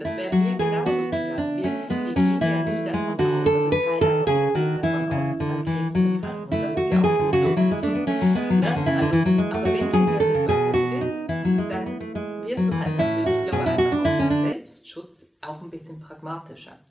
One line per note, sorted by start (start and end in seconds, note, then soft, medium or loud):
0.05 0.26 A3 soft
0.05 0.31 E4 medium
0.32 0.52 F#3 soft
0.32 0.58 F#4 medium
0.59 0.79 E3 soft
0.59 0.85 G#4 medium
0.86 1.37 B3 medium
0.86 1.11 F#4 medium
1.12 1.37 E4 medium
1.38 1.63 D4 medium
1.64 1.82 A3 soft
1.64 1.89 C#4 medium
1.90 2.08 G#3 medium
1.90 2.14 B3 medium
2.16 2.34 F#3 medium
2.16 2.40 C#4 medium
2.41 2.60 E3 medium
2.41 3.15 E4 medium
2.67 2.85 A3 medium
2.94 3.12 G#3 medium
3.19 3.77 D3 medium
3.19 3.44 F#4 medium
3.46 3.71 A4 medium
3.72 3.98 B4 medium
4.01 4.20 D#3 medium
4.01 4.26 A4 medium
4.27 4.47 C#3 medium
4.27 4.53 G#4 medium
4.55 4.75 D#3 medium
4.55 4.82 F#4 medium
4.83 5.03 E3 medium
4.83 6.19 E4 medium
5.11 5.31 C#3 medium
5.40 5.60 D3 soft
5.67 5.87 E3 soft
5.95 6.15 F#3 soft
6.23 6.43 G#3 soft
6.52 6.81 A3 soft
6.52 6.77 E4 medium
6.77 7.03 F#4 medium
6.91 7.04 F#3 medium
7.04 7.17 E3 soft
7.04 7.29 G#4 medium
7.19 7.31 D3 soft
7.33 7.45 C#3 medium
7.33 7.57 F#4 medium
7.45 7.56 E3 medium
7.57 7.69 F#3 medium
7.57 7.82 E4 medium
7.71 7.82 G#3 medium
7.83 7.95 A3 medium
7.83 8.07 D4 medium
7.95 8.07 B3 medium
8.07 8.21 A3 medium
8.07 8.33 C#4 medium
8.21 8.34 F#3 medium
8.35 8.48 G#3 medium
8.35 8.61 B3 medium
8.50 8.62 F#3 medium
8.62 8.75 E3 medium
8.62 8.86 C#4 medium
8.76 8.88 D3 medium
8.86 9.00 C#3 medium
8.86 9.63 E4 medium
9.02 9.12 D3 medium
9.13 9.25 E3 medium
9.26 9.39 F#3 medium
9.38 9.52 G#3 medium
9.54 9.65 A3 medium
9.65 9.79 A3 medium
9.65 9.91 F#4 medium
9.81 9.93 G#3 medium
9.93 10.06 F#3 medium
9.93 10.19 G#4 medium
10.07 10.20 E3 medium
10.20 10.33 D#3 medium
10.20 10.46 A4 medium
10.34 10.47 C#3 medium
10.49 11.07 B2 medium
10.49 10.73 G#4 medium
10.74 11.00 F#4 medium
11.01 11.28 D#4 medium
11.29 11.42 E3 soft
11.29 12.67 E4 medium
11.45 11.57 F#3 soft
11.58 11.71 G#3 soft
11.72 11.85 A3 soft
11.86 12.00 B3 soft
12.00 12.14 A3 soft
12.15 12.46 G#3 soft
12.57 12.71 F#3 soft
12.71 12.85 E3 soft
12.85 12.98 D#3 soft
12.98 13.41 A2 soft
12.98 14.18 C#4 soft
12.98 13.25 E4 medium
13.26 13.52 F#4 medium
13.52 13.94 B2 medium
13.52 13.66 G#4 medium
13.66 13.78 E4 medium
13.78 13.92 F#4 medium
13.92 14.05 D4 medium
14.05 14.47 D3 medium
14.05 14.18 E4 medium
14.19 14.30 C#4 medium
14.30 14.53 D4 medium